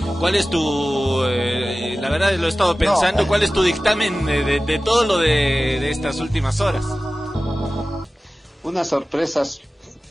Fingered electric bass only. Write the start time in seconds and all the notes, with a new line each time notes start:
0.01 E2
1.05 F#2
2.11 E2
3.14 D#2
4.21 C#2
5.26 B1
6.30 G#1
7.35 F#1